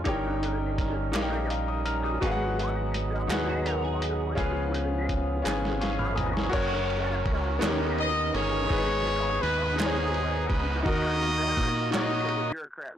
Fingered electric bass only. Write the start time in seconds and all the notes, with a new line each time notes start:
0.06 G1
1.14 A#1
2.22 G#1
3.28 D#2
4.37 C#2
5.46 G#1
6.53 F#1
7.25 C#2
7.62 D#2
8.34 G1
8.71 G#1
9.43 D#2
10.50 C#2
10.86 D#2
11.57 A#2